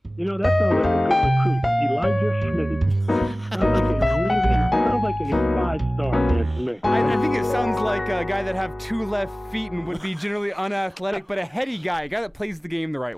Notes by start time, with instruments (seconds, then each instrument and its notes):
0.05 upright bass G#2
0.44 upright bass F#2, grand piano D#5
0.70 grand piano A3 C4 D#4 G4
0.83 upright bass F2, grand piano F5
1.09 grand piano G5, muted upright bass stroke
1.23 upright bass C3
1.63 upright bass A#2, grand piano F5
2.02 upright bass G#2, grand piano C#5
2.41 upright bass D#2
2.81 upright bass G2
3.08 grand piano F#3 A#3 B3 D#4
3.21 upright bass G#2
3.61 upright bass G#1, grand piano F#3 A#3 B3 D#4 D#5
4.01 upright bass B1, grand piano E5
4.30 grand piano F#5
4.43 upright bass A#1
4.72 grand piano F#3 A#3 B3 D#4 G#5, muted upright bass stroke
4.86 upright bass G#1
5.32 upright bass C#2, grand piano F#3 A#3 B3 D#4
5.79 upright bass B1
6.12 grand piano F#3 A#3 B3 C#4
6.29 upright bass D#2
6.64 muted upright bass stroke
6.83 upright bass G#1, grand piano G#2 G#3 B3 F#4 G#5
7.42 grand piano A#4
7.50 grand piano C#5
7.58 grand piano F#5
7.67 grand piano A#5
7.77 grand piano C#6
7.87 grand piano F#6
7.99 grand piano A#6